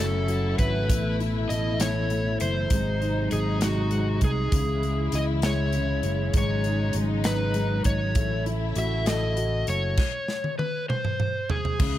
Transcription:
Already playing: fingered electric bass F#1, string section C#3 F#3 A3 E4, grand piano F#3 C#4
0.00 electric slide guitar A4
0.27 grand piano F#3, closed hi-hat
0.59 fingered electric bass G#1, electric slide guitar B4, kick, closed hi-hat
0.89 fingered electric bass A1, string section B2 E3, grand piano A3, kick, closed hi-hat
1.20 grand piano E4, closed hi-hat
1.49 fingered electric bass A1, grand piano A4, electric slide guitar D#5, closed hi-hat
1.80 grand piano E4, electric slide guitar C#5, snare, closed hi-hat
2.10 grand piano A3, closed hi-hat
2.40 fingered electric bass F#1, electric slide guitar C5, closed hi-hat
2.70 fingered electric bass G#1, string section C3 F#3 G#3 D#4, grand piano G#3, kick, closed hi-hat
3.01 grand piano D#4, closed hi-hat
3.31 fingered electric bass G#1, grand piano G#3, electric slide guitar G#4, closed hi-hat
3.60 grand piano D#4, snare, closed hi-hat
3.64 electric slide guitar F#4
3.90 grand piano G#3, closed hi-hat
4.21 fingered electric bass C2, electric slide guitar G#4, kick, closed hi-hat
4.52 fingered electric bass C#2, grand piano C#3, string section C#3 E3 E4, kick, closed hi-hat
4.83 grand piano G#3, closed hi-hat
5.12 fingered electric bass C#2, grand piano E4, electric slide guitar D#5, closed hi-hat
5.42 grand piano G#3, electric slide guitar C#5, snare, closed hi-hat
5.73 grand piano C#3, closed hi-hat
6.03 fingered electric bass F#1, closed hi-hat
6.34 fingered electric bass G#1, string section F#3 G#3 D#4, grand piano G#3, kick, closed hi-hat
6.38 electric slide guitar C#5
6.64 grand piano D#4, closed hi-hat
6.93 fingered electric bass G#1, grand piano G#3, closed hi-hat
7.24 grand piano D#4, electric slide guitar B4, snare, closed hi-hat
7.54 grand piano G#3, closed hi-hat
7.84 fingered electric bass G#1, electric slide guitar C#5, kick, closed hi-hat
8.15 fingered electric bass A1, string section A3 E4, grand piano A3, kick, closed hi-hat
8.46 grand piano E4, closed hi-hat
8.76 fingered electric bass A1, grand piano F#4, electric slide guitar E5, closed hi-hat
9.06 grand piano A4, electric slide guitar D#5, snare, closed hi-hat
9.36 grand piano F#4, closed hi-hat
9.67 fingered electric bass F#1, electric slide guitar C#5, closed hi-hat
9.97 kick, snare, crash
10.28 snare
10.44 high tom
10.59 electric slide guitar B4, high tom
10.89 electric slide guitar C5, mid tom
11.05 mid tom
11.20 mid tom
11.50 electric slide guitar G#4, floor tom
11.65 floor tom
11.79 fingered electric bass C#2, grand piano C#3, string section C#3 E3 G#3 E4, kick, crash

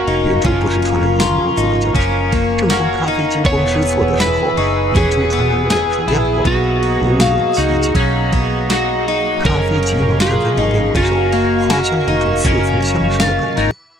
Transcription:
Already playing: clean electric guitar A#3 C#4 A#4, electric slide guitar F#4, ambient pad A#4 F5 A#5 C#6
0.07 fingered electric bass F1, clean electric guitar D#4, ride
0.43 fingered electric bass F#1, clean electric guitar F#2 C#3 F3 C#4, electric slide guitar F4, kick, ride
0.47 clean electric guitar A#3 C#4 A#4
0.82 ride
1.01 fingered electric bass F#1
1.20 clean electric guitar F4, snare, ride, tambourine
1.57 fingered electric bass G#1, clean electric guitar D#4, ride
1.93 fingered electric bass F#1, clean electric guitar F3 A#3 C#4, kick, ride
1.98 clean electric guitar A#4
2.32 clean electric guitar A#3, kick, ride
2.70 clean electric guitar A#3 C#4 F#4 A#4, snare, ride, tambourine
3.08 clean electric guitar D#4, ride
3.44 fingered electric bass E1, clean electric guitar E3 B3 E4 G#4, ambient pad G#4 B4 G#5 E6, electric slide guitar C#5, kick, ride
3.82 ride
4.01 fingered electric bass E1
4.20 clean electric guitar E4, electric slide guitar B4, snare, ride, tambourine
4.57 fingered electric bass F#1, clean electric guitar D#4 E4 G#4, celesta C#6, ride
4.61 clean electric guitar B3
4.94 fingered electric bass E1, clean electric guitar E3 B3 C#4 E4, electric slide guitar G#4, kick, ride
4.99 clean electric guitar G#4
5.32 clean electric guitar B3, ride
5.69 clean electric guitar E3 B3 E4 G#4, electric slide guitar G#4, snare, ride, tambourine
5.74 clean electric guitar G#4
6.08 fingered electric bass A#1, clean electric guitar E4, ride
6.44 fingered electric bass B1, clean electric guitar B2 F#3 A#3 B3 D#4 F#4, electric slide guitar F#4, ambient pad D#5 A#5 D#6, kick, ride
6.83 ride
7.02 fingered electric bass B1
7.20 clean electric guitar F5, snare, ride, tambourine
7.57 fingered electric bass C#2, clean electric guitar D#4 F#4, ride
7.62 clean electric guitar A#3
7.94 fingered electric bass B1, clean electric guitar F#3 A#3 C#4 D#4, kick, ride
7.99 clean electric guitar F#4
8.33 clean electric guitar B3, kick, ride
8.69 clean electric guitar F#3 A#3 D#4 F#4, snare, ride, tambourine
8.74 clean electric guitar F#4
9.08 clean electric guitar D#4, ride
9.43 fingered electric bass F#1, clean electric guitar F#2 C#3 F3 C#4, ambient pad A#4 F5 C#6, electric slide guitar A#4, kick, ride
9.48 clean electric guitar A#3 C#4 A#4
9.83 ride
10.01 fingered electric bass F#1
10.20 clean electric guitar F4, electric slide guitar G#4, snare, ride, tambourine
10.57 fingered electric bass G#1, clean electric guitar D#4, ride
10.95 fingered electric bass F#1, clean electric guitar A#3 C#4, electric slide guitar F#4, kick, ride
10.99 clean electric guitar A#4
11.32 clean electric guitar A#3, ride
11.70 clean electric guitar A#3 C#4 F#4 A#4, snare, ride, tambourine
12.08 fingered electric bass F1, clean electric guitar D#4, ride
12.44 fingered electric bass F#1, clean electric guitar F#2 C#3 A#3 C#4 A#4, kick, ride
12.82 ride
13.01 fingered electric bass F#1
13.20 clean electric guitar F5, snare, ride, tambourine
13.26 electric slide guitar F4
13.56 fingered electric bass G#1, clean electric guitar A#3 C#4 D#4 A#4, ride

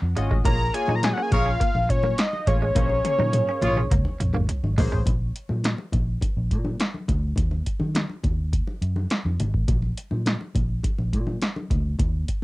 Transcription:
Already playing: analog synth lead F#5
0.02 fingered electric bass F2
0.16 fingered electric bass G#1, clean electric guitar G#3, analog polysynth C#4 F4 F#4 D#5, closed hi-hat
0.31 fingered electric bass A1, clean electric guitar G#3, kick
0.45 fingered electric bass A#1, analog polysynth A#3 F4 G#4 C#5, clean electric guitar A#3, analog synth lead A#5, kick, closed hi-hat, muted conga, low conga
0.74 analog polysynth A#3 F4 G#4 C#5, analog synth lead G#5, muted clean electric guitar stroke, closed hi-hat
0.88 fingered electric bass A#2, clean electric guitar D#4, high conga
0.95 analog synth lead A#5
1.03 analog synth lead G#5, snare, closed hi-hat, muted conga, high conga
1.13 analog synth lead F#5
1.17 clean electric guitar C#4
1.22 analog synth lead G#5
1.32 fingered electric bass A#1, horn section G#4 A#4 C#5, analog synth lead F5, muted clean electric guitar stroke, kick, closed hi-hat, low conga
1.46 clean electric guitar C#4
1.60 clean electric guitar A#3, kick, closed hi-hat
1.75 fingered electric bass A#1, muted conga
1.89 fingered electric bass A#2, analog synth lead C#5, muted clean electric guitar stroke, kick, closed hi-hat
2.03 clean electric guitar A#3, high conga
2.18 analog synth lead D#5, muted clean electric guitar stroke, snare, closed hi-hat
2.33 muted conga
2.47 fingered electric bass A1, clean electric guitar G#3, analog polysynth A#3 F4 G#4 C#5, analog synth lead C#5, kick, closed hi-hat
2.62 clean electric guitar G#3
2.75 fingered electric bass A#1, analog polysynth A#3 C#4 G#4 C5, clean electric guitar A#3, kick, closed hi-hat, high tom, muted conga, low conga
2.90 muted conga
3.05 analog polysynth A#3 C#4 G#4 C#5, muted clean electric guitar stroke, closed hi-hat, high tom
3.19 fingered electric bass A#2, clean electric guitar D#4, high tom, high conga
3.33 closed hi-hat, mid tom, muted conga, high conga
3.49 clean electric guitar C#4
3.62 fingered electric bass A#1, horn section F4 G#4 C#5, muted clean electric guitar stroke, closed hi-hat, mid tom, low conga
3.77 clean electric guitar C#4, mid tom
3.91 fingered electric bass C#2, clean electric guitar A#3, kick, closed hi-hat, mid tom
4.05 muted conga
4.20 fingered electric bass A#1, muted clean electric guitar stroke, closed hi-hat, mid tom
4.34 fingered electric bass G#1, clean electric guitar A#3, mid tom, high conga
4.49 muted clean electric guitar stroke, closed hi-hat, floor tom
4.63 fingered electric bass G#1, muted conga, high conga
4.78 fingered electric bass A#1, clean electric guitar G#3, analog polysynth A#3 C#4 G#4 C5, floor tom, open hi-hat, low conga
4.92 fingered electric bass A1, clean electric guitar G#3, floor tom
5.06 fingered electric bass A#1, kick, closed hi-hat, muted conga, low conga
5.36 closed hi-hat
5.49 fingered electric bass A#2, high conga
5.64 snare, closed hi-hat, high conga
5.78 muted conga
5.92 fingered electric bass A#1, kick, closed hi-hat, low conga
6.21 kick, closed hi-hat, muted conga
6.37 fingered electric bass A#1
6.51 fingered electric bass A#2, kick, closed hi-hat
6.65 high conga
6.80 snare, closed hi-hat, muted conga
6.94 high conga
7.08 fingered electric bass D2, kick, closed hi-hat, low conga
7.36 fingered electric bass D#2, kick, closed hi-hat, muted conga, low conga
7.51 muted conga
7.67 kick, closed hi-hat
7.80 fingered electric bass D#3, high conga
7.95 snare, closed hi-hat, muted conga, high conga
8.10 muted conga
8.24 fingered electric bass D#2, kick, closed hi-hat, low conga
8.53 kick, closed hi-hat
8.67 muted conga
8.82 fingered electric bass F#2, closed hi-hat
8.96 high conga
9.10 snare, closed hi-hat, muted conga
9.25 fingered electric bass F2, high conga
9.39 fingered electric bass G#1, closed hi-hat, low conga
9.54 fingered electric bass A1, kick
9.68 fingered electric bass A#1, kick, closed hi-hat, muted conga, low conga
9.82 muted conga
9.97 closed hi-hat
10.11 fingered electric bass A#2, high conga
10.26 snare, closed hi-hat, high conga
10.41 muted conga
10.55 fingered electric bass A#1, kick, closed hi-hat, low conga
10.83 kick, closed hi-hat, muted conga
10.98 fingered electric bass A#1, muted conga
11.13 fingered electric bass A#2, kick, closed hi-hat
11.27 high conga
11.42 snare, closed hi-hat, muted conga
11.56 muted conga, high conga
11.70 fingered electric bass D2, kick, closed hi-hat, low conga
11.99 fingered electric bass D#2, kick, closed hi-hat, low conga
12.28 kick, closed hi-hat

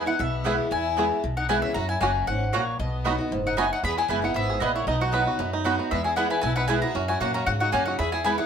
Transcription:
Already playing: steel-string acoustic guitar E2
0.06 steel-string acoustic guitar B3 E4, fiddle D#4, mandolin F#5
0.19 upright bass B1, steel-string acoustic guitar B2, fiddle B3, mandolin E5
0.44 steel-string acoustic guitar E3 G#3 B3 E4, mandolin B3 E4 B4 G#5, five-string banjo B3 E4 G#4
0.71 steel-string acoustic guitar E2, upright bass E2, fiddle E4, mandolin G#5
0.97 steel-string acoustic guitar E3 G#3 B3 E4, mandolin B3 E4 B4 G#5, five-string banjo B3 E4 G#4
1.24 upright bass B1, steel-string acoustic guitar B2
1.37 fiddle D#4, mandolin F#5
1.49 steel-string acoustic guitar E3 G#3 B3 E4, mandolin B3 E4 B4 G#5, five-string banjo B3 E4 G#4, fiddle E4
1.62 fiddle C#4, mandolin E5
1.74 upright bass F#2, steel-string acoustic guitar F#2, fiddle F#4, mandolin A#5
1.89 fiddle E4, mandolin G#5
2.00 upright bass F#1, steel-string acoustic guitar F#3 A#3 C#4 F#4, mandolin A#3 F#4 C#5 F#5 G#5, fiddle C#4, five-string banjo C#4 F#4
2.27 upright bass G#1, steel-string acoustic guitar G#2, fiddle C#4, mandolin F#5
2.53 upright bass A#1, steel-string acoustic guitar A#2, mandolin A#3 F#4 C#5 F#5, fiddle A#3, five-string banjo C#4 F#4
2.79 upright bass B1, steel-string acoustic guitar B2, fiddle B3, mandolin D#5
3.05 steel-string acoustic guitar F#3 B3 D#4 F#4, mandolin B3 F#4 D#5 B5, five-string banjo B3 D#4 F#4
3.18 steel-string acoustic guitar D#4 F#4
3.31 upright bass F#1, steel-string acoustic guitar G#2
3.46 fiddle D#4, mandolin F#5
3.57 steel-string acoustic guitar F#2, mandolin B3 F#4 D#5 G#5 B5, five-string banjo B3 D#4 F#4, fiddle D#4
3.71 fiddle D#4, mandolin F#5
3.83 upright bass E2, steel-string acoustic guitar E2, five-string banjo B3, fiddle G#4, mandolin B5
3.98 fiddle E4, five-string banjo G#4, mandolin G#5
4.08 upright bass F#1, steel-string acoustic guitar E3 G#3 B3 E4, mandolin B3 E4 B4 G#5, fiddle E4, five-string banjo E4
4.22 five-string banjo B3, steel-string acoustic guitar B3 E4, fiddle D#4, mandolin F#5
4.34 upright bass G#1, steel-string acoustic guitar G#2, fiddle B3, five-string banjo E4, mandolin E5
4.50 five-string banjo G#4
4.60 upright bass A#1, steel-string acoustic guitar A#2, mandolin B3 E4 B4 D#5 G#5, five-string banjo B3, fiddle B3
4.75 fiddle A#3, five-string banjo E4, mandolin C#5
4.87 upright bass B1, steel-string acoustic guitar B2, fiddle B3, five-string banjo D#4, mandolin D#5
5.01 fiddle D#4, five-string banjo F#4, mandolin F#5
5.12 steel-string acoustic guitar F#3 B3 D#4 F#4, mandolin B3 F#4 D#5 B5, five-string banjo B4
5.27 five-string banjo F#4
5.39 upright bass F#2, steel-string acoustic guitar F#2, five-string banjo B3
5.53 five-string banjo D#4
5.64 steel-string acoustic guitar F#3 B3 D#4 F#4, mandolin B3 F#4 D#5 B5, five-string banjo F#4
5.79 five-string banjo B3
5.91 steel-string acoustic guitar E2, upright bass E2, five-string banjo G#3, fiddle B3, mandolin E5
6.04 fiddle E4, five-string banjo G#4, mandolin G#5
6.16 steel-string acoustic guitar E3 G#3 B3 E4, mandolin B3 E4 B4 F#5 G#5, fiddle B3, five-string banjo B3
6.30 fiddle E4, five-string banjo B4, mandolin G#5
6.41 upright bass B1, steel-string acoustic guitar B2, fiddle E4, five-string banjo E4, mandolin G#5
6.56 fiddle D#4, five-string banjo B4, mandolin F#5
6.68 steel-string acoustic guitar E3 G#3 B3 E4, mandolin B3 E4 B4 G#5, fiddle E4, five-string banjo G#4
6.81 five-string banjo B3, steel-string acoustic guitar B3 E4, fiddle F#4, mandolin A#5
6.95 steel-string acoustic guitar F#2, upright bass F#2, five-string banjo C#4
7.08 fiddle E4, five-string banjo F#4, mandolin G#5
7.20 upright bass A#2, steel-string acoustic guitar F#3 A#3 C#4 F#4, mandolin A#3 F#4 C#5 F#5, fiddle C#4, five-string banjo F#4
7.34 five-string banjo C#4, fiddle F#4, mandolin A#5
7.46 upright bass G#2, steel-string acoustic guitar C#3, fiddle C#4, five-string banjo F#4, mandolin F#5
7.60 fiddle D#4, five-string banjo F#4, mandolin F#5
7.72 upright bass F#2, steel-string acoustic guitar F#3 A#3 C#4 F#4, mandolin A#3 F#4 C#5 F#5 G#5, fiddle C#4, five-string banjo C#4
7.85 steel-string acoustic guitar C#4 F#4, fiddle D#4, five-string banjo F#4, mandolin F#5
7.99 steel-string acoustic guitar E2, upright bass E2, five-string banjo E4, fiddle G#4, mandolin B5
8.12 fiddle E4, five-string banjo G#4, mandolin G#5
8.24 steel-string acoustic guitar E3 G#3 B3 E4, mandolin B3 E4 B4 G#5, fiddle E4, five-string banjo B4
8.38 steel-string acoustic guitar B3 E4, fiddle D#4, five-string banjo G#4, mandolin F#5

